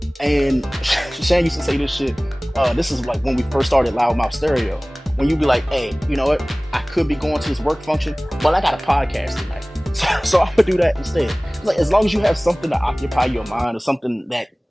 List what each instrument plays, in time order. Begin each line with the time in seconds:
0.02 fm bass D2, open hi-hat
0.15 closed hi-hat
0.26 fm bass C2, grand piano C3 E4 B4 C5 D5, synth pluck D5, kick, closed hi-hat, crash
0.39 synth pluck D5, finger snap
0.50 fm bass G1, synth pluck A4, closed hi-hat, open hi-hat
0.63 fm bass C2, grand piano C3 E4 B4 C5 G5, synth pluck G4, closed hi-hat
0.73 kick, snare, clap, closed hi-hat
0.87 closed hi-hat
0.98 grand piano C3 E4 B4 C5 D5, synth pluck G4, closed hi-hat, open hi-hat
1.11 finger snap, snare, closed hi-hat
1.22 fm bass C2, kick, closed hi-hat
1.35 grand piano C4 F4 G4 A4 F5
1.46 closed hi-hat, open hi-hat
1.59 grand piano C4 F4 G4 A4 E5, closed hi-hat
1.69 kick, snare, clap, closed hi-hat
1.83 grand piano D3 F4 A4 C5 E5
1.94 closed hi-hat, open hi-hat
2.07 fm bass D2, closed hi-hat
2.18 fm bass D2, grand piano D3 F4 A4 C5 D5, synth pluck G4, kick, closed hi-hat
2.31 finger snap
2.42 fm bass A1, synth pluck A4, closed hi-hat, open hi-hat
2.55 fm bass D2, grand piano D3 F4 A4 C5 F5, snare, closed hi-hat
2.65 kick, snare, clap, closed hi-hat
2.79 closed hi-hat
2.90 grand piano D3 F4 A4 C5 D5, kick, open hi-hat
3.03 finger snap, closed hi-hat
3.14 kick, closed hi-hat
3.27 grand piano D3 F4 G4 B4 E5, snare
3.38 fm bass D2, closed hi-hat, open hi-hat
3.51 grand piano D3 F4 G4 B4 D5, closed hi-hat
3.62 kick, snare, clap, closed hi-hat
3.75 grand piano D3 F4 G4 B4 E5
3.86 closed hi-hat, open hi-hat
4.00 closed hi-hat
4.10 fm bass C2, grand piano C3 E4 B4 C5 D5, synth pluck D5, kick, closed hi-hat
4.23 synth pluck D5, finger snap
4.34 fm bass G1, synth pluck A4, closed hi-hat, open hi-hat
4.47 fm bass C2, grand piano C3 E4 B4 C5 G5, synth pluck G4, closed hi-hat
4.57 kick, snare, clap, closed hi-hat
4.72 closed hi-hat
4.82 grand piano C3 E4 B4 C5 D5, closed hi-hat, open hi-hat
4.96 finger snap, snare, closed hi-hat
5.06 fm bass C2, kick, closed hi-hat
5.19 grand piano C4 F4 G4 A4 F5, synth pluck G4
5.30 closed hi-hat, open hi-hat
5.43 grand piano C4 F4 G4 A4 E5, synth pluck C5, closed hi-hat
5.54 kick, snare, clap, closed hi-hat
5.67 grand piano D3 F4 A4 C5 E5, synth pluck G4
5.78 synth pluck G4, closed hi-hat, open hi-hat
5.91 fm bass D2, closed hi-hat
6.02 fm bass D2, grand piano D3 F4 A4 C5 D5, kick, closed hi-hat
6.15 finger snap
6.26 fm bass A1, closed hi-hat, open hi-hat
6.39 fm bass D2, grand piano D3 F4 A4 C5 F5, synth pluck G4, snare, closed hi-hat
6.49 kick, snare, clap, closed hi-hat
6.63 closed hi-hat
6.74 grand piano D3 F4 A4 C5 D5, kick, open hi-hat
6.87 finger snap, closed hi-hat
6.98 synth pluck G4, kick, closed hi-hat
7.11 grand piano D3 F4 G4 B4 E5, snare
7.22 fm bass D2, closed hi-hat, open hi-hat
7.35 fm bass D2, grand piano D3 F4 G4 B4 D5, synth pluck A4, closed hi-hat
7.45 synth pluck A4, kick, snare, clap, closed hi-hat
7.59 grand piano D3 F4 G4 B4 E5
7.70 closed hi-hat, open hi-hat
7.83 closed hi-hat
7.94 fm bass C2, grand piano C3 E4 B4 C5 D5, synth pluck D5, kick, closed hi-hat, shaker
8.07 synth pluck D5, finger snap
8.18 fm bass G1, synth pluck A4, closed hi-hat, open hi-hat, shaker
8.31 fm bass C2, grand piano C3 E4 B4 C5 G5, synth pluck G4, closed hi-hat, shaker
8.41 kick, snare, clap, closed hi-hat, shaker
8.55 closed hi-hat
8.66 grand piano C3 E4 B4 C5 D5, synth pluck G4, closed hi-hat, open hi-hat, shaker
8.79 finger snap, snare, closed hi-hat, shaker
8.90 fm bass C2, kick, closed hi-hat, shaker
9.03 grand piano C4 F4 G4 A4 F5
9.14 closed hi-hat, open hi-hat, shaker
9.27 grand piano C4 F4 G4 A4 E5, closed hi-hat, shaker
9.37 kick, snare, clap, closed hi-hat, shaker
9.51 grand piano D3 F4 A4 C5 E5
9.62 closed hi-hat, open hi-hat, shaker
9.75 fm bass D2, closed hi-hat, shaker
9.86 fm bass D2, grand piano D3 F4 A4 C5 D5, synth pluck G4, kick, closed hi-hat, shaker
9.99 finger snap
10.10 fm bass A1, synth pluck A4, closed hi-hat, open hi-hat, shaker
10.23 fm bass D2, grand piano D3 F4 A4 C5 F5, snare, closed hi-hat, shaker
10.33 kick, snare, clap, closed hi-hat, shaker
10.47 closed hi-hat
10.58 grand piano D3 F4 A4 C5 D5, kick, open hi-hat, shaker
10.71 finger snap, closed hi-hat, shaker
10.82 kick, closed hi-hat, shaker
10.95 grand piano D3 F4 G4 B4 E5, snare
11.06 fm bass D2, closed hi-hat, open hi-hat, shaker
11.19 grand piano D3 F4 G4 B4 D5, closed hi-hat, shaker
11.29 kick, snare, clap, closed hi-hat, shaker
11.43 grand piano D3 F4 G4 B4 E5
11.54 closed hi-hat, open hi-hat, shaker
11.67 closed hi-hat, shaker
11.78 fm bass C2, grand piano C3 E4 B4 C5 D5, synth pluck D5, kick, closed hi-hat, shaker
11.91 synth pluck D5, finger snap
12.02 fm bass G1, synth pluck A4, closed hi-hat, open hi-hat, shaker
12.15 fm bass C2, grand piano C3 E4 B4 C5 G5, synth pluck G4, closed hi-hat, shaker
12.26 kick, snare, clap, closed hi-hat, shaker
12.39 closed hi-hat
12.50 grand piano C3 E4 B4 C5 D5, closed hi-hat, open hi-hat, shaker
12.63 finger snap, snare, closed hi-hat, shaker
12.74 fm bass C2, kick, closed hi-hat, shaker
12.87 grand piano C4 F4 G4 A4 F5, synth pluck G4
12.98 closed hi-hat, open hi-hat, shaker
13.11 grand piano C4 F4 G4 A4 E5, synth pluck C5, closed hi-hat, shaker
13.22 kick, snare, clap, closed hi-hat, shaker
13.35 grand piano D3 F4 A4 C5 E5, synth pluck G4
13.46 synth pluck G4, closed hi-hat, open hi-hat, shaker
13.59 fm bass D2, closed hi-hat, shaker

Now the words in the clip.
And Shan used to say this shit uh this is like when we first started Loud Mouf Stereo. When you'd be like hey you know what? I could be going to this work function but i got a podcast tonight. So, so i'm gonna do that instead. It's like as long as you have something to occupy your mind or something that